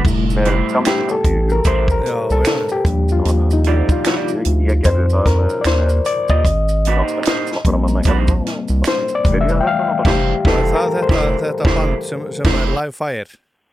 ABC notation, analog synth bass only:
X:1
M:4/4
L:1/16
Q:"Swing 16ths" 1/4=75
K:F
V:1 name="Analog synth bass" clef=bass
F,,,3 z3 A,,,2 A,,,2 z C,, z2 _E,,2 | _E,,3 z3 D,,2 F,,2 F,, z E,,2 z E,, | _A,,,3 z3 B,,,2 B,,,2 z C,, z2 F,,,2 | z2 F,,,2 F,,,2 z F,,,2 z F,,,2 z2 F,,,2 |]